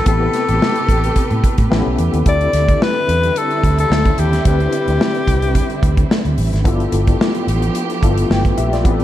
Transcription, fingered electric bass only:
0.06 0.27 A1 loud
0.49 0.58 A1 medium
0.89 1.09 A1 medium
1.31 1.40 A2 medium
1.58 1.68 A2 medium
1.71 1.82 A1 loud
1.86 1.95 B1 medium
1.99 2.10 E2 medium
2.13 2.23 D#2 medium
2.26 2.46 D2 medium
2.53 2.74 D2 medium
3.08 3.29 E2 medium
3.64 3.84 D2 medium
3.90 4.11 D2 medium
4.18 4.38 D#2 medium
4.46 4.66 D2 medium
4.88 4.97 D2 medium
5.27 5.59 C2 medium
5.83 6.03 D2 medium
6.25 6.34 D2 medium
6.38 6.49 A1 medium
6.53 6.65 G#1 medium
6.65 6.86 G1 medium
6.92 7.13 G1 medium
7.47 7.68 A1 medium
8.03 8.23 G1 medium
8.30 8.50 G1 medium
8.58 8.85 A#1 medium
8.85 9.04 A1 medium

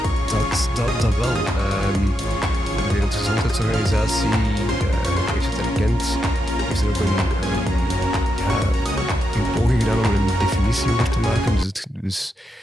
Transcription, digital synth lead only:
0.04 0.49 C#6 loud
0.52 0.85 C#6 medium
0.88 1.09 D#6 loud
1.12 1.21 C#6 loud
1.24 1.33 F6 loud
1.35 1.56 D#6 loud
1.59 2.40 C#6 medium
2.43 2.75 C#6 loud
2.78 2.88 C#6 loud
2.90 3.23 D#6 loud
3.26 3.40 F6 medium
3.50 3.71 D#6 medium
3.74 3.83 F6 loud
3.86 4.30 A#5 loud
4.33 4.66 A#5 medium
4.69 4.90 C6 loud
4.93 5.02 A#5 loud
5.05 5.14 C#6 loud
5.16 5.37 C6 loud
5.40 6.21 A#5 medium
6.24 6.56 A#5 loud
6.59 6.69 A#5 loud
6.71 7.04 C6 loud
7.07 7.40 C6 medium
7.43 7.64 G#5 loud
7.66 8.11 A#5 loud
8.14 8.47 A#5 medium
8.50 8.71 C#6 loud
8.74 8.83 A#5 loud
8.86 8.95 D#6 loud
8.97 9.18 C#6 loud
9.21 10.02 A#5 medium
10.05 10.37 A#5 loud
10.40 10.50 A#5 loud
10.52 10.85 C#6 loud
10.88 11.21 C#6 medium
11.24 11.45 G#5 loud
11.47 11.63 C6 loud

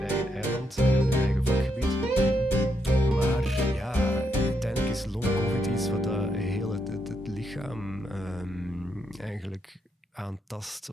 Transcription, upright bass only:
0.00 0.57 G1 medium
0.77 1.61 C2 medium
1.81 2.09 D2 medium
2.16 2.45 A1 medium
2.51 2.80 A#1 medium
2.85 3.72 C2 medium
3.94 4.26 D2 medium
4.34 4.70 A#1 medium
4.76 5.16 A1 medium
5.24 9.22 G1 medium

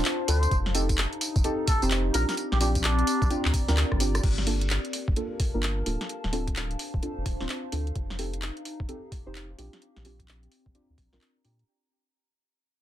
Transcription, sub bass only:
0.28 0.47 D2 loud
0.51 1.07 F1 loud
1.36 1.42 F1 medium
1.82 2.11 F1 medium
2.14 2.25 A#1 medium
2.52 3.04 A#1 medium
3.22 3.28 A#1 medium
3.45 3.52 D2 loud
3.68 3.84 D2 medium
3.92 4.20 G1 medium
4.24 4.79 G1 medium
5.08 5.14 G1 medium
5.54 5.83 G1 medium
5.86 5.97 D1 medium
6.24 6.76 D1 medium
6.94 7.00 D1 medium
7.17 7.24 F1 medium
7.26 7.37 D1 medium
7.41 7.47 D1 loud
7.73 7.91 D2 medium
7.96 8.51 F1 medium
8.80 8.86 F1 medium
9.27 9.55 F1 medium
9.58 9.69 A#1 medium
9.96 10.48 A#1 medium
10.66 10.72 A#1 medium
10.90 10.96 D2 medium
10.98 11.09 A#1 loud
11.13 11.19 A#1 loud
11.45 11.63 A#2 medium

